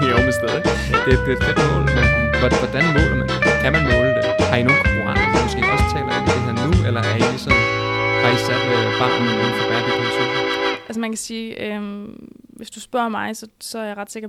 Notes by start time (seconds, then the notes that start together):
Already playing: F#2 E5
0.01 B4 E5, closed hi-hat
0.09 E4 G4 B4 C#5
0.17 E2 D5, kick, closed hi-hat
0.47 D4 F#4 G#4 B4, closed hi-hat
0.64 C2, snare, closed hi-hat
0.94 D4 F#4 G#4 B4, closed hi-hat
1.11 B1, kick, closed hi-hat
1.41 D4 F#4 G#4 B4 C#5, kick, closed hi-hat
1.56 C#2 G#4, snare, closed hi-hat
1.87 G#4 C5 C#5, closed hi-hat
1.96 D4 F#4 G#4 B4
2.02 D2 D5, kick, closed hi-hat
2.33 E4 F#4 A4 C5, closed hi-hat
2.50 B1, snare, closed hi-hat
2.80 E4 F#4 A4 B4 E5, snare, closed hi-hat
2.96 C2 C5, kick, closed hi-hat
3.28 E4 F#4 A4 C5, closed hi-hat
3.42 D2 D5, snare, closed hi-hat
3.74 A4 C5 E5, closed hi-hat
3.84 E4 F#4 A4 C5
3.90 E2 D#5, kick, closed hi-hat
4.22 C#4 E4 G4 B4, closed hi-hat
4.38 F#2, snare, closed hi-hat
4.69 C#4 E4 G4 C#5, snare, closed hi-hat
4.84 G2 C5, kick, closed hi-hat
5.15 C#4 E4 G4 A4 B4, kick, closed hi-hat
5.32 D2, snare, closed hi-hat
5.62 G4 G#4 B4, closed hi-hat
5.71 C#4 E4 G4 B4
5.79 E2, kick, closed hi-hat
6.10 D4 F#4 G#4 B4, closed hi-hat
6.25 F#2, snare, closed hi-hat
6.56 D4 F#4 G#4 B4, closed hi-hat
6.72 G#2, kick, closed hi-hat
7.02 D4 F#4 G#4 B4, closed hi-hat
7.19 E2, snare, closed hi-hat
7.50 A1 C#4 E4 G4 B4 C#5, kick, crash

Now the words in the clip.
jo, men stadig. Ja. Det, er- det er et fedt mål, men Ja. hvordan måler man det? Kan man måle det? Har I nogle konkurrenter, som måske også taler ind i det her nu, eller er I ligesom, har I sat øh, barn Mm. inden for bæredygtighed sushi? Altså man kan sige, øhm, hvis du spørger mig, så, så er jeg ret sikker